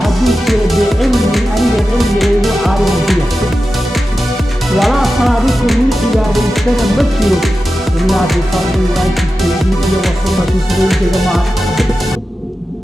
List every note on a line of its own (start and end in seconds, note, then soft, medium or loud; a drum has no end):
0.00 6.96 F#5 medium
0.05 3.49 E3 medium
0.05 3.49 G3 medium
0.05 10.44 B3 medium
0.05 0.11 E4 loud
0.05 3.49 G4 loud
0.05 0.33 G4 medium
0.05 0.33 E5 loud
0.05 kick loud
0.05 closed hi-hat medium
0.05 crash medium
0.15 0.21 F#4 medium
0.15 closed hi-hat medium
0.26 0.40 E1 loud
0.26 0.29 G4 loud
0.26 open hi-hat loud
0.26 ride medium
0.37 0.66 G4 medium
0.37 0.43 G4 medium
0.37 0.66 B4 loud
0.37 closed hi-hat medium
0.48 0.54 E4 loud
0.48 kick loud
0.48 clap loud
0.48 closed hi-hat medium
0.59 0.61 F#4 medium
0.59 closed hi-hat medium
0.70 0.83 E1 loud
0.70 1.08 G4 medium
0.70 0.76 G4 medium
0.70 1.08 E5 loud
0.70 open hi-hat loud
0.70 ride medium
0.81 0.83 B4 medium
0.81 closed hi-hat medium
0.92 0.98 E4 loud
0.92 kick loud
0.92 closed hi-hat medium
1.02 1.08 F#4 medium
1.02 clap soft
1.02 closed hi-hat medium
1.13 1.27 E1 loud
1.13 1.16 G4 loud
1.13 1.42 B4 medium
1.13 1.42 D5 medium
1.13 open hi-hat loud
1.13 ride medium
1.24 1.30 G4 medium
1.24 closed hi-hat medium
1.24 mid tom medium
1.35 1.41 E4 loud
1.35 kick loud
1.35 clap loud
1.35 closed hi-hat medium
1.46 1.48 F#4 medium
1.46 1.74 G4 medium
1.46 1.74 E5 loud
1.46 closed hi-hat medium
1.57 1.63 E1 medium
1.57 1.63 G4 medium
1.57 open hi-hat loud
1.57 ride medium
1.68 1.81 B1 medium
1.68 1.70 B4 medium
1.68 closed hi-hat medium
1.78 1.85 E4 loud
1.78 2.07 B4 medium
1.78 2.07 D5 loud
1.78 kick loud
1.78 closed hi-hat medium
1.89 1.95 F#4 medium
1.89 closed hi-hat medium
2.00 2.14 E1 loud
2.00 2.03 G4 loud
2.00 kick medium
2.00 open hi-hat loud
2.00 ride medium
2.11 2.17 G4 medium
2.11 closed hi-hat medium
2.22 2.28 E4 loud
2.22 kick loud
2.22 clap loud
2.22 closed hi-hat medium
2.33 2.35 F#4 medium
2.33 closed hi-hat medium
2.44 2.57 E1 loud
2.44 2.72 G4 medium
2.44 2.50 G4 medium
2.44 2.72 E5 loud
2.44 open hi-hat loud
2.44 ride medium
2.55 2.57 B4 medium
2.55 closed hi-hat medium
2.65 2.71 E4 loud
2.65 kick loud
2.65 closed hi-hat medium
2.76 2.82 F#4 medium
2.76 3.14 B4 medium
2.76 3.14 D5 medium
2.76 closed hi-hat medium
2.76 mid tom medium
2.87 3.01 E1 loud
2.87 2.90 G4 loud
2.87 open hi-hat loud
2.87 ride medium
2.98 3.04 G4 medium
2.98 closed hi-hat medium
3.09 3.15 E4 loud
3.09 kick loud
3.09 clap loud
3.09 closed hi-hat medium
3.20 3.22 F#4 medium
3.20 3.48 B4 medium
3.20 3.48 D5 loud
3.20 closed hi-hat medium
3.31 3.37 E1 medium
3.31 3.37 G4 medium
3.31 open hi-hat loud
3.31 ride medium
3.41 3.55 B1 medium
3.41 3.44 B4 medium
3.41 mid tom medium
3.52 6.97 D3 medium
3.52 6.97 F#3 medium
3.52 3.58 D4 loud
3.52 6.97 B4 loud
3.52 3.81 D5 medium
3.52 3.81 F#5 loud
3.52 kick loud
3.52 closed hi-hat medium
3.63 3.69 F#4 medium
3.63 closed hi-hat medium
3.74 3.88 B1 loud
3.74 3.77 B4 loud
3.74 open hi-hat loud
3.74 ride medium
3.85 3.91 B4 medium
3.85 4.14 B4 medium
3.85 4.14 D5 loud
3.85 closed hi-hat medium
3.96 4.02 D4 loud
3.96 kick loud
3.96 clap loud
3.96 closed hi-hat medium
4.07 4.09 F#4 medium
4.07 closed hi-hat medium
4.18 4.31 B1 loud
4.18 4.24 B4 medium
4.18 4.56 D5 medium
4.18 4.56 F#5 loud
4.18 open hi-hat loud
4.18 ride medium
4.29 4.31 D5 medium
4.29 closed hi-hat medium
4.39 4.45 D4 loud
4.39 kick loud
4.39 closed hi-hat medium
4.50 4.56 F#4 medium
4.50 clap soft
4.50 closed hi-hat medium
4.61 4.75 B1 loud
4.61 4.90 B4 medium
4.61 4.64 B4 loud
4.61 4.90 E5 loud
4.61 open hi-hat loud
4.61 ride medium
4.72 4.78 B4 medium
4.72 mid tom medium
4.83 4.89 D4 loud
4.83 kick loud
4.83 clap loud
4.83 closed hi-hat medium
4.94 4.96 F#4 medium
4.94 5.22 D5 medium
4.94 5.22 F#5 loud
4.94 closed hi-hat soft
5.05 5.11 B1 medium
5.05 5.11 B4 medium
5.05 open hi-hat loud
5.05 ride medium
5.15 5.29 F#1 medium
5.15 5.18 D5 medium
5.15 closed hi-hat medium
5.26 5.32 D4 loud
5.26 5.55 B4 medium
5.26 5.55 E5 loud
5.26 kick loud
5.26 closed hi-hat medium
5.37 5.43 F#4 medium
5.37 closed hi-hat medium
5.48 5.62 B1 loud
5.48 5.50 B4 loud
5.48 kick medium
5.48 open hi-hat loud
5.48 ride medium
5.59 5.65 B4 medium
5.59 closed hi-hat medium
5.70 5.76 D4 loud
5.70 kick loud
5.70 clap loud
5.70 closed hi-hat medium
5.81 5.83 F#4 medium
5.81 closed hi-hat soft
5.92 6.05 B1 loud
5.92 6.20 D4 medium
5.92 5.98 B4 medium
5.92 6.20 B4 medium
5.92 open hi-hat loud
5.92 ride medium
6.02 6.05 D5 medium
6.02 closed hi-hat medium
6.13 6.19 D4 loud
6.13 kick loud
6.13 closed hi-hat medium
6.24 6.62 D4 medium
6.24 6.30 F#4 medium
6.24 6.62 B4 medium
6.24 closed hi-hat medium
6.24 mid tom medium
6.35 6.48 B1 loud
6.35 6.37 B4 loud
6.35 open hi-hat loud
6.35 ride medium
6.46 6.52 B4 medium
6.57 6.63 D4 loud
6.57 kick loud
6.57 clap loud
6.57 closed hi-hat medium
6.68 6.96 D4 medium
6.68 6.70 F#4 medium
6.68 6.96 B4 loud
6.68 closed hi-hat soft
6.78 6.85 B1 medium
6.78 6.85 B4 medium
6.78 open hi-hat loud
6.78 ride medium
6.89 7.03 E1 medium
6.89 6.92 D5 medium
6.89 closed hi-hat medium
6.89 mid tom medium
7.00 10.45 E3 medium
7.00 10.45 G3 medium
7.00 7.06 E4 loud
7.00 7.29 G4 medium
7.00 10.45 G4 loud
7.00 7.29 E5 loud
7.00 12.15 F#5 medium
7.00 kick loud
7.00 closed hi-hat medium
7.11 7.17 F#4 medium
7.11 closed hi-hat medium
7.22 7.35 E1 loud
7.22 7.24 G4 loud
7.22 open hi-hat loud
7.22 ride medium
7.33 7.39 G4 medium
7.33 7.61 G4 medium
7.33 7.61 B4 loud
7.33 closed hi-hat medium
7.44 7.50 E4 loud
7.44 kick loud
7.44 clap loud
7.44 closed hi-hat medium
7.54 7.57 F#4 medium
7.54 closed hi-hat soft
7.65 7.79 E1 loud
7.65 7.71 G4 medium
7.65 8.04 G4 medium
7.65 8.04 E5 loud
7.65 open hi-hat loud
7.65 ride medium
7.76 7.79 B4 medium
7.76 closed hi-hat medium
7.87 7.93 E4 loud
7.87 kick loud
7.87 closed hi-hat medium
7.98 8.04 F#4 medium
7.98 clap soft
7.98 closed hi-hat medium
8.09 8.22 E1 loud
8.09 8.11 G4 loud
8.09 8.37 B4 medium
8.09 8.38 D5 loud
8.09 open hi-hat loud
8.09 ride medium
8.20 8.26 G4 medium
8.20 closed hi-hat soft
8.20 mid tom medium
8.31 8.37 E4 loud
8.31 kick loud
8.31 clap loud
8.31 closed hi-hat medium
8.42 8.44 F#4 medium
8.42 8.70 G4 medium
8.42 8.70 E5 loud
8.42 closed hi-hat soft
8.52 8.59 E1 medium
8.52 8.58 G4 medium
8.52 open hi-hat loud
8.52 ride medium
8.63 8.77 B1 medium
8.63 8.66 B4 medium
8.63 closed hi-hat medium
8.74 8.80 E4 loud
8.74 9.03 B4 medium
8.74 9.03 D5 loud
8.74 kick loud
8.74 closed hi-hat medium
8.85 8.91 F#4 medium
8.85 closed hi-hat soft
8.96 9.09 E1 loud
8.96 8.98 G4 loud
8.96 kick medium
8.96 open hi-hat loud
8.96 ride medium
9.07 9.13 G4 medium
9.07 closed hi-hat medium
9.18 9.24 E4 loud
9.18 kick loud
9.18 clap loud
9.18 closed hi-hat medium
9.28 9.31 F#4 medium
9.28 closed hi-hat medium
9.39 9.53 E1 medium
9.39 9.45 G4 medium
9.39 9.68 G4 medium
9.39 9.68 E5 loud
9.39 open hi-hat loud
9.39 ride medium
9.50 9.53 B4 medium
9.50 closed hi-hat medium
9.61 9.67 E4 loud
9.61 kick loud
9.61 closed hi-hat medium
9.72 9.78 F#4 medium
9.72 10.10 B4 medium
9.72 10.10 D5 loud
9.72 closed hi-hat medium
9.72 mid tom medium
9.83 9.96 E1 loud
9.83 9.85 G4 loud
9.83 open hi-hat loud
9.83 ride medium
9.94 10.00 G4 medium
9.94 closed hi-hat medium
10.05 10.11 E4 loud
10.05 kick loud
10.05 clap loud
10.05 closed hi-hat medium
10.15 10.18 F#4 medium
10.15 10.44 B4 medium
10.15 10.44 D5 loud
10.15 closed hi-hat medium
10.26 10.33 E1 medium
10.26 10.32 G4 medium
10.26 open hi-hat loud
10.26 ride medium
10.37 10.51 F#1 medium
10.37 10.40 B4 medium
10.37 closed hi-hat medium
10.37 mid tom medium
10.48 12.15 C3 medium
10.48 12.15 F#3 medium
10.48 12.15 A3 medium
10.48 10.54 F#4 loud
10.48 12.15 A4 loud
10.48 10.77 F#5 medium
10.48 10.77 A5 loud
10.48 kick loud
10.48 closed hi-hat medium
10.59 10.65 A4 medium
10.59 closed hi-hat medium
10.70 10.83 F#1 loud
10.70 10.72 C5 loud
10.70 open hi-hat loud
10.70 ride medium
10.81 11.09 A4 medium
10.81 10.87 C5 medium
10.81 11.09 F#5 loud
10.81 closed hi-hat medium
10.92 10.98 F#4 loud
10.92 kick loud
10.92 clap loud
10.92 closed hi-hat medium
11.02 11.05 A4 medium
11.02 closed hi-hat medium
11.13 11.27 F#1 loud
11.13 11.19 C5 medium
11.13 11.51 F#5 medium
11.13 11.51 A5 loud
11.13 open hi-hat loud
11.13 ride medium
11.24 11.27 F#5 medium
11.24 closed hi-hat medium
11.35 11.41 F#4 loud
11.35 kick loud
11.35 closed hi-hat medium
11.46 11.52 A4 medium
11.46 clap soft
11.46 closed hi-hat medium
11.57 11.70 F#1 loud
11.57 11.85 A4 medium
11.57 11.59 C5 loud
11.57 11.85 F#5 loud
11.57 open hi-hat loud
11.57 ride medium
11.68 11.74 C5 medium
11.68 closed hi-hat medium
11.68 mid tom medium
11.78 11.85 F#4 loud
11.78 kick loud
11.78 clap loud
11.78 closed hi-hat medium
11.89 11.92 A4 medium
11.89 12.15 F#5 medium
11.89 12.15 A5 loud
11.89 closed hi-hat medium
12.00 12.07 F#1 medium
12.00 12.06 C5 medium
12.00 open hi-hat loud
12.00 ride medium
12.11 12.15 C2 medium
12.11 12.14 F#5 medium
12.11 closed hi-hat medium